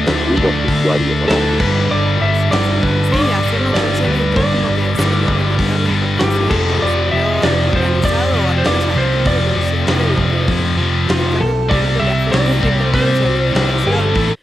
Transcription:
Already playing: distorted electric guitar D3 A3 D4, analog synth pad D4 A4 E5, lead electric guitar D5
0.06 fingered electric bass D2, snare, open hi-hat
0.35 fingered electric bass D2, distorted electric guitar D3 A3 D4, kick
0.68 fingered electric bass D3, kick, open hi-hat
0.99 fingered electric bass D2
1.27 fingered electric bass D2, distorted electric guitar D3 A3 D4, lead electric guitar A4, snare, open hi-hat
1.56 distorted electric guitar G2 D3, analog synth pad G3, kick, crash
1.60 fingered electric bass G1, distorted electric guitar D3 G3, lead electric guitar B4
1.91 fingered electric bass G1, lead electric guitar D5
2.21 fingered electric bass G1, lead electric guitar E5
2.49 fingered electric bass G1, distorted electric guitar G2 D3 G3, lead electric guitar D5, snare, open hi-hat
2.83 fingered electric bass G1, lead electric guitar B4, kick
3.12 fingered electric bass G2, lead electric guitar D5, kick, open hi-hat
3.43 fingered electric bass G1, distorted electric guitar G2 D3 G3
3.61 lead electric guitar C5
3.74 fingered electric bass G1, lead electric guitar D5, snare, open hi-hat
4.03 fingered electric bass D2, distorted electric guitar G2 D3 G3, analog synth pad B4, lead electric guitar B4
4.36 fingered electric bass G1, lead electric guitar D5, kick, open hi-hat
4.54 snare
4.68 fingered electric bass G1
4.94 distorted electric guitar G2 D3 G3, open hi-hat
4.98 fingered electric bass G1, snare
5.28 fingered electric bass G1, kick
5.59 fingered electric bass G2, kick, open hi-hat
5.87 fingered electric bass G1, distorted electric guitar G2 D3 G3
6.19 fingered electric bass G1, lead electric guitar G4, snare, open hi-hat
6.50 fingered electric bass F1, distorted electric guitar F2 C3 F3, analog synth pad F3 C4 G4, lead electric guitar A4, kick, crash
6.67 snare
6.82 fingered electric bass F1, lead electric guitar D5
7.11 fingered electric bass F1, lead electric guitar E5
7.41 fingered electric bass F1, distorted electric guitar F2 C3 F3, lead electric guitar D5, snare, open hi-hat
7.73 fingered electric bass F1, lead electric guitar C5, kick
8.03 fingered electric bass F2, lead electric guitar D5, kick, open hi-hat
8.33 fingered electric bass F1, distorted electric guitar F2 C3 F3
8.58 lead electric guitar C5
8.64 fingered electric bass F1, lead electric guitar D5, snare, open hi-hat
8.93 fingered electric bass C2, distorted electric guitar F2 C3 F3
8.97 lead electric guitar C5
9.25 fingered electric bass F1, lead electric guitar D5, kick, open hi-hat
9.57 fingered electric bass F1
9.85 fingered electric bass F1, distorted electric guitar F2 C3 F3, snare, open hi-hat
10.18 fingered electric bass F1, kick
10.48 fingered electric bass F2, kick, open hi-hat
10.77 fingered electric bass F1, distorted electric guitar F2 C3 F3
11.09 fingered electric bass F1, lead electric guitar F4, snare, open hi-hat
11.40 fingered electric bass B1, lead electric guitar A4
11.69 fingered electric bass C2, distorted electric guitar C3 G3 C4, analog synth pad G4 D5, lead electric guitar D5, kick, open hi-hat
12.00 fingered electric bass C2, lead electric guitar E5
12.32 fingered electric bass C2, lead electric guitar D5, snare, open hi-hat
12.61 fingered electric bass C2, distorted electric guitar C3 G3 C4, kick
12.80 lead electric guitar C5
12.94 fingered electric bass C3, lead electric guitar C5, kick, open hi-hat
13.25 fingered electric bass C2
13.52 fingered electric bass C2, distorted electric guitar C3 G3, open hi-hat
13.56 distorted electric guitar C4, snare
13.86 fingered electric bass G1, lead electric guitar A4
14.13 fingered electric bass A1, distorted electric guitar A2 E3 A3, analog synth pad A3 E4 B4, kick, open hi-hat

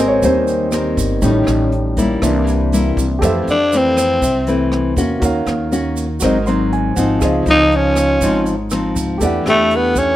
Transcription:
Already playing: upright bass G#1, nylon-string guitar G#3 C4, grand piano A#3 C4 C5 D#5 G#5 C6
0.00 nylon-string guitar G4 A#4
0.08 grand piano C#5
0.22 upright bass D#2, nylon-string guitar D#3, grand piano G3 A#3 C4 C5, kick, closed hi-hat, shaker
0.47 closed hi-hat, shaker
0.72 nylon-string guitar C4 G4 A#4, cross-stick, closed hi-hat, shaker
0.97 upright bass G1, kick, closed hi-hat, shaker
1.22 upright bass A1, nylon-string guitar A2 G3 C#4 D#4, grand piano D#3 G3 C#4, kick, closed hi-hat, shaker
1.47 upright bass A1, cross-stick, closed hi-hat, shaker
1.72 closed hi-hat
1.97 nylon-string guitar G3 A#3 E4, kick, closed hi-hat, shaker
2.22 upright bass C2, nylon-string guitar C3, grand piano E3 A#3 D4, kick, cross-stick, closed hi-hat, shaker
2.47 closed hi-hat, shaker
2.72 nylon-string guitar G3 A#3 E4, closed hi-hat, shaker
2.97 upright bass C2, kick, closed hi-hat, shaker
3.19 upright bass F2, grand piano G4 A4 C5, kick, cross-stick, closed hi-hat
3.23 nylon-string guitar F2 E3 A3 C4, grand piano E5, shaker
3.47 upright bass F2, tenor saxophone D4, closed hi-hat, shaker
3.72 nylon-string guitar E3 A3 C4, closed hi-hat, shaker
3.77 tenor saxophone C4
3.97 cross-stick, closed hi-hat, shaker
4.22 upright bass C2, nylon-string guitar C3, kick, closed hi-hat, shaker
4.47 nylon-string guitar E3 A3 C4, closed hi-hat, shaker
4.72 cross-stick, closed hi-hat
4.96 upright bass E2, nylon-string guitar A#3 C#4 F#4, kick, closed hi-hat, shaker
5.20 upright bass D#2, nylon-string guitar D#3, grand piano F#4 A#4, kick, closed hi-hat, shaker
5.24 grand piano C#5 F5
5.47 upright bass D#2, cross-stick, closed hi-hat, shaker
5.72 nylon-string guitar A#3 C#4 F#4, closed hi-hat, shaker
5.97 closed hi-hat, shaker
6.20 upright bass G#1, nylon-string guitar G#2 F#3 C4, grand piano F#4 A#4, kick, cross-stick, closed hi-hat, shaker
6.24 nylon-string guitar D#4, grand piano C5 D#5
6.47 nylon-string guitar F#3 C4 D#4, grand piano C6, closed hi-hat, shaker
6.72 grand piano G#5, closed hi-hat
6.96 upright bass G#1, nylon-string guitar F3 C4 D#4, grand piano F#5, kick, closed hi-hat, shaker
7.19 upright bass C#2, nylon-string guitar C#3, grand piano F4 G#4, kick, cross-stick, closed hi-hat, shaker
7.23 grand piano C5 D#5
7.46 upright bass C#2, nylon-string guitar F3 D#4, closed hi-hat, shaker
7.50 tenor saxophone D#4
7.72 closed hi-hat
7.76 tenor saxophone C#4
7.96 cross-stick, closed hi-hat, shaker
8.21 upright bass G#1, nylon-string guitar G#2 F3 C4 D#4, kick, closed hi-hat, shaker
8.46 closed hi-hat, shaker
8.71 nylon-string guitar F3 C4 D#4, cross-stick, closed hi-hat, shaker
8.96 upright bass C#2, kick, closed hi-hat, shaker
9.18 upright bass E2, nylon-string guitar E3 A3, grand piano G4 A4, kick, closed hi-hat, shaker
9.22 nylon-string guitar D4 G4, grand piano D5 F#5
9.46 upright bass E2, nylon-string guitar A3 D4 G4, tenor saxophone A3, cross-stick, closed hi-hat, shaker
9.70 closed hi-hat
9.76 tenor saxophone B3
9.95 tenor saxophone C#4, kick, closed hi-hat, shaker

